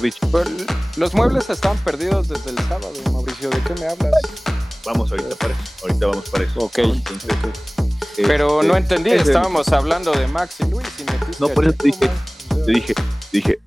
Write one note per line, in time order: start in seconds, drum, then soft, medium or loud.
0.11 closed hi-hat medium
0.11 tambourine medium
0.11 cabasa medium
0.22 kick loud
0.22 closed hi-hat medium
0.22 crash medium
0.22 ride medium
0.22 tambourine medium
0.22 cabasa medium
0.35 closed hi-hat soft
0.35 tambourine soft
0.35 cabasa soft
0.46 cross-stick medium
0.46 open hi-hat loud
0.46 ride medium
0.59 closed hi-hat medium
0.59 tambourine medium
0.59 cabasa medium
0.69 kick loud
0.69 clap loud
0.69 closed hi-hat medium
0.69 cabasa medium
0.81 closed hi-hat soft
0.81 tambourine soft
0.81 cabasa soft
0.93 open hi-hat loud
0.93 ride medium
1.06 closed hi-hat medium
1.06 tambourine medium
1.06 cabasa medium
1.17 kick loud
1.17 closed hi-hat medium
1.17 ride medium
1.17 tambourine medium
1.17 cabasa medium
1.30 tambourine soft
1.30 cabasa soft
1.40 cross-stick medium
1.40 open hi-hat loud
1.40 ride medium
1.53 closed hi-hat medium
1.53 tambourine medium
1.53 cabasa medium
1.64 kick loud
1.64 clap loud
1.64 closed hi-hat medium
1.64 ride medium
1.64 tambourine medium
1.64 cabasa medium
1.77 closed hi-hat soft
1.77 tambourine soft
1.77 cabasa soft
1.88 open hi-hat loud
1.88 ride medium
2.00 closed hi-hat medium
2.00 tambourine medium
2.00 cabasa medium
2.11 kick loud
2.11 closed hi-hat medium
2.11 ride medium
2.11 tambourine medium
2.11 cabasa medium
2.24 closed hi-hat soft
2.24 tambourine soft
2.24 cabasa soft
2.35 cross-stick medium
2.35 open hi-hat loud
2.35 ride medium
2.48 closed hi-hat medium
2.48 tambourine medium
2.48 cabasa medium
2.58 kick loud
2.58 clap loud
2.58 closed hi-hat medium
2.58 ride medium
2.58 tambourine medium
2.58 cabasa medium
2.71 closed hi-hat soft
2.71 tambourine soft
2.71 cabasa soft
2.82 open hi-hat loud
2.82 ride medium
2.95 closed hi-hat medium
2.95 tambourine medium
2.95 cabasa medium
3.06 kick loud
3.06 closed hi-hat medium
3.06 ride medium
3.06 tambourine medium
3.06 cabasa medium
3.18 tambourine soft
3.18 cabasa soft
3.29 clap medium
3.29 open hi-hat loud
3.29 ride medium
3.42 open hi-hat medium
3.42 tambourine medium
3.42 cabasa medium
3.53 kick loud
3.53 clap loud
3.53 closed hi-hat medium
3.53 cabasa medium
3.66 cross-stick medium
3.66 closed hi-hat soft
3.66 tambourine soft
3.66 cabasa soft
3.77 open hi-hat loud
3.77 ride medium
3.89 closed hi-hat medium
3.89 tambourine medium
3.89 cabasa medium
4.00 kick loud
4.00 closed hi-hat medium
4.00 ride medium
4.00 tambourine medium
4.00 cabasa medium
4.13 closed hi-hat soft
4.13 tambourine soft
4.13 cabasa soft
4.24 cross-stick medium
4.24 open hi-hat loud
4.24 ride medium
4.37 closed hi-hat medium
4.37 tambourine medium
4.37 cabasa medium
4.47 kick loud
4.47 clap loud
4.47 closed hi-hat medium
4.47 ride medium
4.47 cabasa medium
4.60 closed hi-hat soft
4.60 tambourine soft
4.60 cabasa soft
4.71 open hi-hat loud
4.71 ride medium
4.84 closed hi-hat medium
4.84 tambourine medium
4.84 cabasa medium
4.94 kick loud
4.94 closed hi-hat medium
4.94 ride medium
4.94 tambourine medium
4.94 cabasa medium
5.08 tambourine soft
5.08 cabasa soft
5.18 cross-stick medium
5.18 open hi-hat loud
5.18 ride medium
5.31 closed hi-hat medium
5.31 tambourine medium
5.31 cabasa medium
5.42 kick loud
5.42 clap loud
5.42 closed hi-hat medium
5.42 ride medium
5.42 tambourine medium
5.42 cabasa medium
5.54 closed hi-hat soft
5.54 tambourine soft
5.54 cabasa soft
5.66 open hi-hat loud
5.66 ride medium
5.78 closed hi-hat medium
5.78 tambourine medium
5.78 cabasa medium
5.89 kick loud
5.89 closed hi-hat medium
5.89 ride medium
5.89 tambourine medium
5.89 cabasa medium
6.02 closed hi-hat soft
6.02 tambourine soft
6.02 cabasa soft
6.13 cross-stick medium
6.13 open hi-hat loud
6.13 ride medium
6.25 closed hi-hat medium
6.25 tambourine medium
6.25 cabasa medium
6.36 kick loud
6.36 clap loud
6.36 closed hi-hat medium
6.36 ride medium
6.36 tambourine medium
6.36 cabasa medium
6.49 closed hi-hat soft
6.49 tambourine soft
6.49 cabasa soft
6.60 open hi-hat loud
6.60 ride medium
6.73 closed hi-hat medium
6.73 tambourine medium
6.73 cabasa medium
6.84 kick loud
6.84 closed hi-hat medium
6.84 ride medium
6.84 tambourine medium
6.84 cabasa medium
6.97 tambourine soft
6.97 cabasa soft
7.07 clap medium
7.07 open hi-hat loud
7.07 ride medium
7.20 open hi-hat medium
7.20 tambourine medium
7.20 cabasa medium
7.31 kick loud
7.31 clap loud
7.31 closed hi-hat medium
7.31 cabasa medium
7.43 cross-stick medium
7.43 closed hi-hat soft
7.43 tambourine soft
7.43 cabasa soft
7.55 open hi-hat loud
7.55 ride medium
7.67 closed hi-hat medium
7.67 tambourine medium
7.67 cabasa medium
7.78 kick loud
7.78 closed hi-hat medium
7.78 ride medium
7.78 tambourine medium
7.78 cabasa medium
7.91 closed hi-hat soft
7.91 tambourine soft
7.91 cabasa soft
8.02 cross-stick medium
8.02 open hi-hat loud
8.02 ride medium
8.14 closed hi-hat medium
8.14 tambourine medium
8.14 cabasa medium
8.25 kick loud
8.25 clap loud
8.25 closed hi-hat medium
8.25 ride medium
8.25 tambourine medium
8.25 cabasa medium
8.38 closed hi-hat soft
8.38 tambourine soft
8.38 cabasa soft
8.49 open hi-hat loud
8.49 ride medium
8.62 closed hi-hat medium
8.62 tambourine medium
8.62 cabasa medium
8.73 kick loud
8.73 closed hi-hat medium
8.73 ride medium
8.73 tambourine medium
8.73 cabasa medium
8.85 tambourine soft
8.85 cabasa soft
8.96 cross-stick medium
8.96 open hi-hat loud
8.96 ride medium
9.09 closed hi-hat soft
9.09 tambourine medium
9.09 cabasa medium
9.20 kick loud
9.20 clap loud
9.20 closed hi-hat medium
9.20 ride medium
9.20 tambourine medium
9.20 cabasa medium
9.32 closed hi-hat soft
9.32 tambourine soft
9.32 cabasa soft
9.44 open hi-hat loud
9.44 ride medium
9.56 closed hi-hat medium
9.56 tambourine medium
9.56 cabasa medium
9.67 kick loud
9.67 closed hi-hat medium
9.67 ride medium
9.67 tambourine medium
9.67 cabasa medium
9.79 closed hi-hat soft
9.79 tambourine soft
9.79 cabasa soft
9.91 cross-stick medium
9.91 open hi-hat loud
9.91 ride medium
10.03 closed hi-hat medium
10.03 tambourine medium
10.03 cabasa medium
10.14 kick loud
10.14 clap loud
10.14 closed hi-hat medium
10.14 cabasa medium
10.27 closed hi-hat soft
10.27 tambourine soft
10.27 cabasa soft
10.38 open hi-hat loud
10.38 ride medium
10.51 closed hi-hat medium
10.51 tambourine medium
10.51 cabasa medium
10.62 kick loud
10.62 closed hi-hat medium
10.62 ride medium
10.62 tambourine medium
10.62 cabasa medium
10.74 tambourine soft
10.74 cabasa soft
10.85 clap medium
10.85 open hi-hat loud
10.85 ride medium
10.98 open hi-hat medium
10.98 tambourine medium
10.98 cabasa medium
11.09 kick loud
11.09 clap loud
11.09 closed hi-hat medium
11.09 ride medium
11.09 tambourine medium
11.09 cabasa medium
11.22 cross-stick medium
11.22 closed hi-hat soft
11.22 tambourine soft
11.22 cabasa soft
11.33 open hi-hat loud
11.33 ride medium
11.45 closed hi-hat medium
11.45 tambourine medium
11.45 cabasa medium
11.56 kick loud
11.56 closed hi-hat medium
11.56 ride medium
11.56 tambourine medium
11.56 cabasa medium
11.69 closed hi-hat soft
11.69 tambourine soft
11.69 cabasa soft
11.80 cross-stick medium
11.80 open hi-hat loud
11.80 ride medium
11.92 closed hi-hat medium
11.92 tambourine medium
11.92 cabasa medium
12.03 kick loud
12.03 clap loud
12.03 closed hi-hat medium
12.03 ride medium
12.03 cabasa medium
12.16 closed hi-hat soft
12.16 tambourine soft
12.16 cabasa soft
12.27 open hi-hat loud
12.27 ride medium
12.40 closed hi-hat medium
12.40 tambourine medium
12.40 cabasa medium
12.51 kick loud
12.51 closed hi-hat medium
12.51 ride medium
12.51 tambourine medium
12.51 cabasa medium
12.64 tambourine soft
12.64 cabasa soft
12.74 cross-stick medium
12.74 open hi-hat loud
12.74 ride medium
12.87 closed hi-hat medium
12.87 tambourine medium
12.87 cabasa medium
12.98 kick loud
12.98 clap loud
12.98 closed hi-hat medium
12.98 tambourine medium
12.98 cabasa medium
13.11 closed hi-hat soft
13.11 tambourine soft
13.11 cabasa soft
13.22 open hi-hat loud
13.22 ride medium
13.34 closed hi-hat medium
13.34 tambourine medium
13.34 cabasa medium
13.45 kick loud
13.45 closed hi-hat medium
13.45 ride medium
13.45 tambourine medium
13.45 cabasa medium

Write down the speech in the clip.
dicho. Pues, los muebles estaban perdidos desde el sábado, Mauricio, ¿de qué me hablas? Vamos ahorita para eso, ahorita vamos para eso. Ok, Pero no entendí, estábamos hablando de Max y Luis y metiste no, por eso te dije, dije,